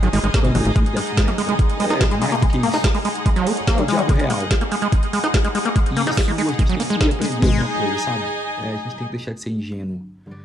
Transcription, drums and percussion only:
0.03 closed hi-hat
0.13 open hi-hat
0.24 closed hi-hat
0.34 kick, snare, closed hi-hat
0.45 closed hi-hat
0.55 open hi-hat
0.65 closed hi-hat
0.76 kick, closed hi-hat
0.86 closed hi-hat
0.97 open hi-hat
1.07 closed hi-hat
1.17 kick, snare, closed hi-hat
1.28 closed hi-hat
1.38 open hi-hat
1.49 closed hi-hat
1.59 kick, closed hi-hat
1.70 closed hi-hat
1.80 open hi-hat
1.90 snare, closed hi-hat
2.01 kick, snare, closed hi-hat
2.11 closed hi-hat
2.22 open hi-hat
2.32 closed hi-hat
2.42 kick, closed hi-hat
2.53 closed hi-hat
2.63 open hi-hat
2.74 snare, closed hi-hat
2.84 kick, snare, closed hi-hat
2.95 open hi-hat
3.05 open hi-hat
3.15 closed hi-hat
3.26 kick, closed hi-hat
3.36 closed hi-hat
3.47 open hi-hat
3.57 closed hi-hat
3.67 kick, snare, closed hi-hat
3.78 closed hi-hat
3.88 open hi-hat
3.99 closed hi-hat
4.09 kick, closed hi-hat
4.20 closed hi-hat
4.30 open hi-hat
4.40 closed hi-hat
4.51 kick, snare, closed hi-hat
4.61 closed hi-hat
4.72 open hi-hat
4.82 closed hi-hat
4.92 kick, closed hi-hat
5.03 closed hi-hat
5.13 open hi-hat
5.24 snare, closed hi-hat
5.34 kick, snare, closed hi-hat
5.45 closed hi-hat
5.55 open hi-hat
5.65 closed hi-hat
5.76 kick, closed hi-hat
5.86 closed hi-hat
5.97 open hi-hat
6.07 snare, closed hi-hat
6.17 kick, snare, closed hi-hat
6.28 open hi-hat
6.38 open hi-hat
6.49 closed hi-hat
6.59 kick, closed hi-hat
6.69 closed hi-hat
6.80 open hi-hat
6.90 closed hi-hat
7.01 kick, snare, closed hi-hat
7.11 closed hi-hat
7.22 open hi-hat
7.32 closed hi-hat
7.42 kick, crash

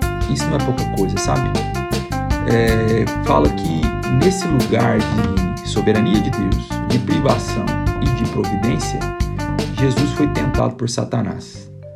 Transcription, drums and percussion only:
0.02 kick, closed hi-hat, shaker
0.21 kick, snare, closed hi-hat
0.41 closed hi-hat
0.60 closed hi-hat
0.78 closed hi-hat
0.97 closed hi-hat, shaker
1.17 closed hi-hat
1.35 closed hi-hat
1.55 snare, closed hi-hat
1.74 closed hi-hat
1.91 snare, closed hi-hat, shaker
2.11 closed hi-hat, shaker
2.30 kick, closed hi-hat
2.50 closed hi-hat
2.68 kick, closed hi-hat, shaker
2.88 closed hi-hat
3.07 closed hi-hat
3.26 closed hi-hat, shaker
3.45 kick, closed hi-hat, shaker
3.64 closed hi-hat, shaker
3.83 kick, closed hi-hat, shaker
4.02 closed hi-hat, shaker
4.21 snare, closed hi-hat
4.40 closed hi-hat
4.60 snare, closed hi-hat, shaker
4.79 closed hi-hat, shaker
4.99 snare, shaker
5.12 mid tom
5.18 shaker
5.24 floor tom
5.37 kick, closed hi-hat
5.57 closed hi-hat
5.76 closed hi-hat
5.95 closed hi-hat
6.14 closed hi-hat
6.33 closed hi-hat
6.52 kick, closed hi-hat
6.71 closed hi-hat
6.90 snare, closed hi-hat
7.10 snare, closed hi-hat
7.29 snare, closed hi-hat
7.48 snare, closed hi-hat
7.67 closed hi-hat
7.86 kick, closed hi-hat
8.06 kick, closed hi-hat
8.25 snare, closed hi-hat
8.44 closed hi-hat
8.63 closed hi-hat
8.82 closed hi-hat
9.01 closed hi-hat
9.20 kick, closed hi-hat
9.39 closed hi-hat
9.59 snare, closed hi-hat
9.78 closed hi-hat
9.97 snare, closed hi-hat
10.16 closed hi-hat
10.35 closed hi-hat
10.54 kick, closed hi-hat

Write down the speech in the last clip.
isso não é pouca coisa, sabe? é, fala que nesse lugar de soberania de Deus, de privação e de providência, Jesus foi tentado por Satanás,